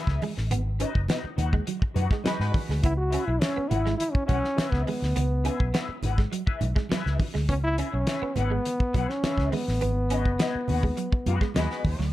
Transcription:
Already playing: E4 G#4 B4 E5
0.07 C#2, kick, snare
0.22 G#3, muted clean electric guitar stroke, open hi-hat, high conga
0.37 A1, muted clean electric guitar stroke, snare
0.51 G#1 B3, closed hi-hat, muted conga
0.80 C#4 D#4 F#4 B4 D#5, closed hi-hat
0.95 F#1, muted clean electric guitar stroke, kick
1.08 B3 D#4 F#4 B4 D#5, snare, closed hi-hat, high conga
1.23 muted clean electric guitar stroke, muted fingered electric bass stroke
1.37 D#2 D#4 F#4 B4 F#5, closed hi-hat, low conga
1.51 G#3, muted clean electric guitar stroke, kick
1.67 F#3, closed hi-hat, muted conga
1.80 muted clean electric guitar stroke, muted fingered electric bass stroke, kick
1.94 F#2 D#4 F#4 B4 F#5, closed hi-hat, muted conga, low conga
2.09 G#3, muted clean electric guitar stroke, kick, snare
2.24 F#3 G#3 D#4 F#4 B4 D#5, muted fingered electric bass stroke, snare, closed hi-hat, high conga
2.40 G#2 G#3 F#4 B4, muted clean electric guitar stroke, snare
2.52 muted clean electric guitar stroke, kick, open hi-hat, high conga
2.67 D2 G#3, muted clean electric guitar stroke, snare
2.83 C#2 B3 E4, kick, closed hi-hat, muted conga
2.97 F#4
3.10 C#4 E4 G#4 B4 E5, closed hi-hat
3.27 B1 E4, muted clean electric guitar stroke
3.39 C#4 E4 G#4 B4 E5, snare, closed hi-hat, high conga
3.54 B3, muted clean electric guitar stroke, muted fingered electric bass stroke
3.68 G#1 E4 G#4 B4 F#5, muted clean electric guitar stroke, closed hi-hat, low conga
3.83 G#3, muted clean electric guitar stroke, snare
3.97 E4, closed hi-hat, muted conga
4.12 C#4, muted clean electric guitar stroke, muted fingered electric bass stroke, kick
4.26 B1 F#3 C#4 E4 G#4 B4 F#5, kick, closed hi-hat, muted conga
4.41 muted clean electric guitar stroke, snare
4.56 E4 G#4 B4 E5, muted fingered electric bass stroke, snare, closed hi-hat, high conga
4.70 C#2 B3, kick, snare
4.85 G#3 B3, muted clean electric guitar stroke, open hi-hat, high conga
5.00 D2, muted clean electric guitar stroke, snare
5.16 C#2 B3, closed hi-hat, muted conga
5.44 C#4 E4 G#4 B4 E5, closed hi-hat
5.60 B1, muted clean electric guitar stroke, kick
5.74 B3 E4 G#4 B4 E5, snare, closed hi-hat, high conga
5.88 muted clean electric guitar stroke, muted fingered electric bass stroke
6.03 G#1 E4 G#4 B4 F#5, closed hi-hat, low conga
6.18 G#3, muted clean electric guitar stroke, kick, snare
6.32 F#3, muted clean electric guitar stroke, closed hi-hat
6.47 E4 G#4 B4 E5, muted clean electric guitar stroke, muted fingered electric bass stroke, kick
6.61 B1, muted clean electric guitar stroke, closed hi-hat, muted conga, low conga
6.76 G#3, muted clean electric guitar stroke, kick, snare
6.89 F#3 E4 G#4 B4, muted fingered electric bass stroke, snare, closed hi-hat, high conga
6.93 E5
7.05 C#2, muted clean electric guitar stroke, snare
7.20 muted clean electric guitar stroke, kick, open hi-hat, high conga
7.34 D2 G#3, muted clean electric guitar stroke, snare
7.49 C#2 B3 C#4, kick, closed hi-hat, muted conga
7.64 E4
7.77 C#4 E4 G#4 B4 E5, closed hi-hat
7.93 B1 C#4, muted clean electric guitar stroke
8.07 E4 G#4 B4 E5, snare, closed hi-hat, high conga
8.21 B3, muted clean electric guitar stroke, muted fingered electric bass stroke
8.36 G#1 B3 E4 G#4 B4 F#5, muted clean electric guitar stroke, closed hi-hat, low conga
8.50 G#3, muted clean electric guitar stroke
8.65 muted clean electric guitar stroke, closed hi-hat, muted conga
8.80 muted clean electric guitar stroke, muted fingered electric bass stroke, kick
8.94 B1 F#3 E4 G#4 B4 F#5, kick, closed hi-hat, muted conga
9.08 C#4, muted clean electric guitar stroke, snare
9.23 E4 G#4 B4 E5, muted fingered electric bass stroke, snare, closed hi-hat, high conga
9.37 C#2, kick, snare
9.52 G#3 B3, muted clean electric guitar stroke, open hi-hat, high conga
9.67 A1, muted clean electric guitar stroke, snare
9.81 G#1 B3, closed hi-hat, muted conga
10.10 B3 C#4 F#4 G#4 D#5, closed hi-hat
10.25 F#1, muted clean electric guitar stroke, kick
10.39 B3 F#4 G#4 D#5, snare, closed hi-hat, high conga
10.55 muted fingered electric bass stroke, muted clean electric guitar stroke
10.68 D#2 B3 F#4 G#4 F#5, open hi-hat, low conga
10.83 G#3, muted clean electric guitar stroke, kick
10.97 F#3, closed hi-hat
11.12 muted clean electric guitar stroke, muted fingered electric bass stroke, kick
11.26 F#2 B3 F#4 G#4 F#5, closed hi-hat, muted conga, low conga
11.40 G#3, muted clean electric guitar stroke, kick, snare
11.54 D#2 F#3 G#3 B3 F#4 G#4 B4 D#5, snare, closed hi-hat, high conga
11.70 G#3 F#4 B4, muted clean electric guitar stroke, snare
11.84 D#2, muted clean electric guitar stroke, kick, open hi-hat, high conga
11.99 D2 F#3, muted clean electric guitar stroke, snare

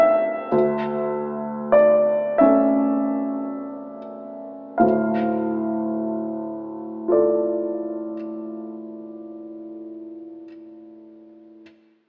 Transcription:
Already playing: D2 A3 D4 E5 F5 G5
0.52 D2
1.72 D5
2.38 A3 C#4 E5
4.78 D2 A2 F5
7.08 F4 A4 D5

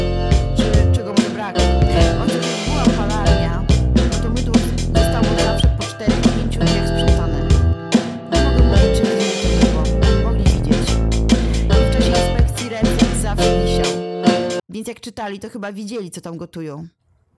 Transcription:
Already playing: F1 F3 D4 A4
0.31 kick, closed hi-hat
0.58 snare
0.73 F2, kick, closed hi-hat
1.17 snare, closed hi-hat
1.55 C2 F3 D4, closed hi-hat
1.60 A4
1.82 kick
1.96 E3
2.00 E1 D4, kick, closed hi-hat
2.05 G4
2.27 snare
2.43 open hi-hat
2.66 E1
2.85 snare, closed hi-hat
3.10 closed hi-hat
3.25 E3 D4, kick, closed hi-hat
3.30 G4
3.69 B1, kick, closed hi-hat
3.96 snare
4.12 E1, closed hi-hat
4.36 closed hi-hat
4.54 snare, closed hi-hat
4.78 closed hi-hat
4.95 E3 D4, kick, closed hi-hat
5.00 G4
5.22 snare
5.37 E1 E3 D4, closed hi-hat
5.41 G4
5.64 kick
5.81 closed hi-hat
6.06 E1, snare
6.23 snare, closed hi-hat
6.61 E3
6.66 D4, closed hi-hat
6.71 G4
7.08 kick, closed hi-hat
7.50 E2, kick, closed hi-hat
7.92 snare, closed hi-hat
8.32 B1 E3 D4, closed hi-hat
8.37 G4
8.59 kick
8.72 A1 G3, kick
8.77 C4, closed hi-hat
8.82 A4
9.03 snare
9.20 open hi-hat
9.44 A1
9.61 snare, closed hi-hat
9.85 closed hi-hat
10.02 G3 C4, kick, closed hi-hat
10.06 A4
10.46 E1, kick, closed hi-hat
10.71 snare
10.87 A1, closed hi-hat
11.12 closed hi-hat
11.29 snare, closed hi-hat
11.54 closed hi-hat
11.70 G3 C4, kick, closed hi-hat
11.75 A4
11.99 snare
12.12 F1 F3 D4, closed hi-hat
12.17 A4
12.39 kick
12.57 closed hi-hat
12.81 F1, snare
12.99 snare, closed hi-hat
13.38 F3 D4, closed hi-hat
13.43 A4
13.84 closed hi-hat
14.24 F3 D4, snare, closed hi-hat
14.29 C5
14.50 closed hi-hat

